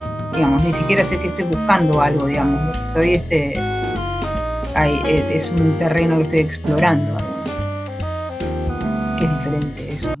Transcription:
Already playing: D#2 D#4
0.06 floor tom
0.19 floor tom
0.32 F3 A#3 D#4 F4 A#4, snare
0.45 C#2
0.58 A#1, kick, crash
0.71 C2 D#3 F3 A#3 D#4 G4, kick
0.98 D4, snare, ride
1.12 D#2, hi-hat pedal
1.40 C4
1.52 D2 D#4, kick, ride
1.79 C4, muted upright bass stroke
1.92 C2 F3 A#3 D#4 G4, kick, hi-hat pedal, ride
2.20 B3, ride
2.33 B1 F#3 B3 E4 A4, kick, ride
2.74 A1, kick, hi-hat pedal, ride
3.01 F#3 B3 E4 G#4, snare
3.14 E1, kick, ride
3.55 G#1 F#4, kick, hi-hat pedal, ride
3.81 F3 A#3 D#4 G#4, snare
3.95 F#1 F4, kick, ride
4.22 D#4, snare, ride
4.35 A#1, hi-hat pedal
4.63 C#4, snare
4.75 C#2 F4, kick, ride
5.02 F3 A#3 C#4 D#4 G#4, snare
5.16 F#2, kick, hi-hat pedal, ride
5.44 A#3, ride
5.57 G2 F3 A#3 D#4 G4, kick, ride
5.83 muted upright bass stroke
5.97 F2 F3 A#3 D#4 G4, kick, hi-hat pedal, ride
6.24 ride
6.37 E2, kick, ride
6.64 D3 G3 C4 E4, snare
6.78 G#2 E4, kick, hi-hat pedal, ride
7.18 F2 D#4, kick, ride
7.46 D4, snare, ride
7.58 G2, hi-hat pedal
7.86 C4, ride
7.99 F2 D#4, kick, ride
8.29 C4
8.40 D#2 F3 A#3 D#4 G4, kick, snare, hi-hat pedal, ride
8.67 B3, kick
8.80 D2 C3 D3 G3 E4, kick, ride
9.21 C2, kick, hi-hat pedal, ride
9.62 G1, kick, ride
9.76 snare
9.89 snare
10.02 B1 F3 B3 D4 D#4, kick, hi-hat pedal, ride

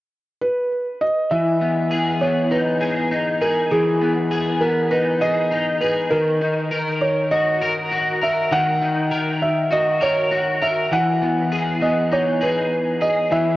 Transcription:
0.41 B4
1.01 D#5
1.31 E3 E5
1.61 B3
1.91 G#4
2.21 B3 C#5
2.51 D#4 B4
2.81 G#4
3.11 D#4
3.41 G#4 A#4
3.71 E3 G#4
4.01 B3
4.31 G#4
4.61 B3 A#4
4.91 D#4 B4
5.21 G#4 D#5
5.51 D#4
5.81 G#4 B4
6.11 D#3 A#4
6.41 D#4
6.71 A#4
7.01 C#5
7.31 F#4 D#5
7.61 A#4
7.91 F#4
8.21 A#4 E5
8.51 D#3 F#5
8.81 D#4
9.11 A#4
9.42 E5
9.71 F#4 D#5
10.01 A#4 C#5
10.31 F#4
10.61 A#4 E5
10.91 E3 F#5
11.22 B3
11.52 G#4
11.81 B3 D#5
12.11 D#4 C#5
12.41 G#4 B4
13.01 G#4 D#5
13.31 E3 E5

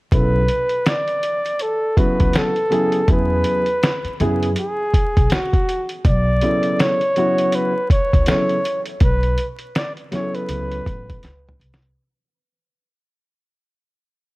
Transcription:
0.12 B1 C#3 F#3 B3 E4 A4 B4, kick, closed hi-hat
0.48 closed hi-hat
0.69 closed hi-hat
0.86 D5, snare, closed hi-hat
1.08 closed hi-hat
1.23 closed hi-hat
1.46 closed hi-hat
1.59 A4, closed hi-hat
1.97 C#3 F#3 B3 E4 F#4 B4, kick, closed hi-hat
2.20 C#2, kick, closed hi-hat
2.33 snare, closed hi-hat
2.37 A4
2.56 closed hi-hat
2.70 C#3 F#3 B3 E4 G#4, closed hi-hat
2.92 closed hi-hat
3.08 E2 C#3 F#3 B3 E4 G#4 B4, kick, closed hi-hat
3.44 closed hi-hat
3.66 closed hi-hat
3.83 snare, closed hi-hat
4.04 muted upright bass stroke, closed hi-hat
4.20 F#2 C#3 F#3 B3 E4 G#4, closed hi-hat
4.43 closed hi-hat
4.56 G#4, closed hi-hat
4.94 kick, closed hi-hat
5.17 B1, kick, closed hi-hat
5.30 F#4, snare, closed hi-hat
5.53 kick, closed hi-hat
5.69 closed hi-hat
5.89 closed hi-hat
6.05 B1 D5, kick, closed hi-hat
6.41 C#3 F#3 B3 E4 A4, closed hi-hat
6.63 closed hi-hat
6.79 C#5, snare, closed hi-hat
7.01 closed hi-hat
7.16 C#3 F#3 B3 E4 F#4, closed hi-hat
7.38 closed hi-hat
7.52 B4, closed hi-hat
7.90 C#5, kick, closed hi-hat
8.13 C#2, kick, closed hi-hat
8.26 C#3 F#3 B3 E4 A4 C#5, snare, closed hi-hat
8.49 closed hi-hat
8.65 closed hi-hat
8.85 closed hi-hat
9.00 B1 B4, kick, closed hi-hat
9.23 closed hi-hat
9.38 closed hi-hat
9.59 closed hi-hat
9.75 D5, snare, closed hi-hat
9.97 closed hi-hat
10.11 C#3 F#3 B3 E4 G#4 C#5, snare, closed hi-hat
10.20 A4
10.35 B4, closed hi-hat
10.49 C#2, closed hi-hat
10.71 closed hi-hat
10.86 A1, kick, closed hi-hat
11.10 kick, closed hi-hat
11.23 C#2, snare, closed hi-hat
11.49 mid tom
11.60 C2, closed hi-hat
11.74 snare
11.82 closed hi-hat

